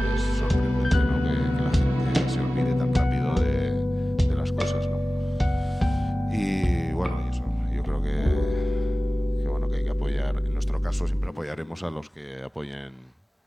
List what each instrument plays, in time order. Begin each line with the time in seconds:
Already playing: analog synth bass G1, tine electric piano C3 G3 B3 B5 G6, string section A3 G4 A4 B4
0.50 analog synth bass C2, tine electric piano C3 G3 B3, kick, closed hi-hat
0.85 tine electric piano G6
0.91 analog synth bass D2, string section C3 D3 E4 F#4, tine electric piano C3 E3 F#3 F#6, kick, closed hi-hat
0.95 tine electric piano B3
1.74 analog synth bass C2, kick, closed hi-hat
2.15 snare, closed hi-hat
2.57 tine electric piano C3 E3 F#3 B3
2.95 tine electric piano F#5, kick, closed hi-hat
3.29 tine electric piano A#4
3.36 analog synth bass G1, tine electric piano F#3 A3 B3 B4, kick, closed hi-hat
4.19 analog synth bass F#1, kick, closed hi-hat
4.58 tine electric piano D5, cross-stick, closed hi-hat
5.40 analog synth bass F#1, tine electric piano F#5, kick, closed hi-hat
5.81 analog synth bass G1, tine electric piano F#3 A3 B3 G5, kick, closed hi-hat
6.63 analog synth bass B1, kick, closed hi-hat
7.05 cross-stick, closed hi-hat
7.46 analog synth bass A1
7.84 analog synth bass F#1, closed hi-hat
8.18 tine electric piano A3
8.22 tine electric piano D4, kick, floor tom
8.27 analog synth bass G1, tine electric piano F#4
8.32 tine electric piano G4
8.36 tine electric piano B4